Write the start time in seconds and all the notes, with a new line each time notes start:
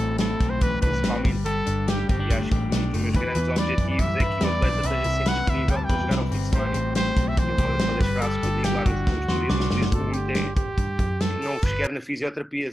Already playing: A2 G3 E4 A4
0.00 A1 C4
0.18 E4 A4, snare, closed hi-hat
0.40 B1 C4, kick, snare, closed hi-hat
0.50 C5
0.61 E3 B4, kick, closed hi-hat
0.82 C2 D4 B4, kick, closed hi-hat
0.93 E4
1.03 A1 C4, snare, closed hi-hat
1.24 G1 G3, kick, open hi-hat
1.45 G3 G4 A4, closed hi-hat
1.66 G1 D4, closed hi-hat
1.87 G4, snare, closed hi-hat
2.09 G1 C4 G4, kick, closed hi-hat
2.19 D4
2.30 A3, kick, closed hi-hat
2.51 A1 G4, kick, closed hi-hat
2.72 B1 D4, snare, closed hi-hat
2.93 F#1 A3, open hi-hat
3.14 E2 E3 B4, kick, closed hi-hat
3.35 E2 E4, closed hi-hat
3.56 B4 D5, snare, closed hi-hat
3.78 F#2 E4, kick, snare, closed hi-hat
3.90 D5
3.99 G3 E5, kick, closed hi-hat
4.20 G2 B4, kick, closed hi-hat
4.41 E2 E4 D5, snare, closed hi-hat
4.62 B1 D4, kick, open hi-hat
4.83 C2 C3 B4 E5, closed hi-hat
5.04 C2 E4, closed hi-hat
5.26 B4 F#5, snare, closed hi-hat
5.47 D2 E4 E5, kick, closed hi-hat
5.68 G3 G5, kick, closed hi-hat
5.76 A5
5.84 G5
5.89 E2 B4, kick, closed hi-hat
6.10 C2 D4, snare, closed hi-hat
6.21 E4
6.31 G1 C4, open hi-hat
6.52 A1 A2 G4 C5, kick, closed hi-hat
6.74 A1 C4, closed hi-hat
6.95 G4 C5, snare, closed hi-hat
7.17 B1 C4, kick, snare, closed hi-hat
7.28 E5
7.37 E3 C5, kick, closed hi-hat
7.58 C2 G4, kick, closed hi-hat
7.79 A1 C4, snare, closed hi-hat
8.01 G1 G3 B4, kick, open hi-hat
8.21 G3 G4 A4, closed hi-hat
8.43 G1 D4, closed hi-hat
8.64 G4, snare, closed hi-hat
8.86 G1 D4 F#4, kick, closed hi-hat
9.07 D2 D3, kick, snare
9.28 E2 F#4 C6, snare
9.49 C2 D4 D6, snare
9.60 snare
9.71 F#1 A3, snare
9.82 snare
9.92 G1 A4, kick, closed hi-hat
10.13 G4, closed hi-hat
10.35 snare, closed hi-hat
10.56 G4, kick, closed hi-hat
10.78 G2, kick, closed hi-hat
10.99 F#2, kick, closed hi-hat
11.21 A4, snare, closed hi-hat
11.42 open hi-hat
11.63 G1 B4, kick, closed hi-hat